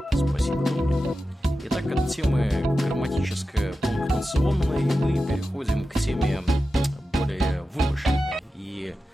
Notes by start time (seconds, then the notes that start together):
Already playing: E5
0.12 C#2 C#3 F#3 B3 C#4 E4 B4, kick, closed hi-hat
0.26 snare
0.38 C#3 F#3 B3 E4 B4, muted upright bass stroke, kick, closed hi-hat
0.53 C#3 E4
0.65 snare, closed hi-hat
0.79 C#2 E4
0.92 open hi-hat
1.05 F#2 C#4
1.19 closed hi-hat
1.44 C#2 E4, kick, closed hi-hat
1.58 muted upright bass stroke, snare
1.71 G#1 E4, snare, closed hi-hat
1.83 C#3 F#3 B3 E4 F#4, muted upright bass stroke
1.97 C#2 F#4, kick, open hi-hat
2.11 muted upright bass stroke
2.23 C#2 C#3 F#3 B3 C#4 E4 G#4, kick, closed hi-hat
2.50 C#3 F#3 B3 E4 G#4, muted upright bass stroke, kick, snare, closed hi-hat
2.64 C#3 E4
2.78 snare, closed hi-hat
2.90 C#2 E4
3.05 closed hi-hat
3.17 F#2 C#4
3.31 closed hi-hat
3.57 C#2 E4, kick, closed hi-hat
3.70 muted upright bass stroke, snare
3.83 G#1 E4 G#5, snare, closed hi-hat
3.94 C#3 F#3 B3 E4 G#4, muted upright bass stroke
4.09 C#2 F#4 E5, kick, open hi-hat
4.23 muted upright bass stroke
4.34 C#2 C#3 F#3 B3 C#4 E4 B4, kick, closed hi-hat
4.50 snare
4.60 C#3 F#3 B3 E4 G#4, muted upright bass stroke, kick, closed hi-hat
4.76 C#3 E4, snare
4.89 snare, closed hi-hat
5.02 C#2 E4
5.15 open hi-hat
5.29 F#2 C#4
5.42 closed hi-hat
5.68 C#2 E4, kick, closed hi-hat
5.82 muted upright bass stroke
5.95 G#1 E4, snare, closed hi-hat
6.08 C#3 F#3 B3 E4 G#4, muted upright bass stroke
6.21 C#2 F#4, kick, open hi-hat
6.34 muted upright bass stroke
6.48 C#2 G#3 B3 C#4 E4 G#4, kick, snare
6.74 C#2 G#3 B3 C#4 E4 G#4, kick, snare
7.14 C#2 G#3 B3 C#4 E4 G#4, kick, snare
7.40 C#2 G#3 B3 C#4 E4 G#4, kick, snare
7.79 C#2 G#3 B3 C#4 E4 G#4, kick, snare
8.06 C#2 G#3 B3 C#4 E4 G#4 F#5, kick, snare
8.32 E5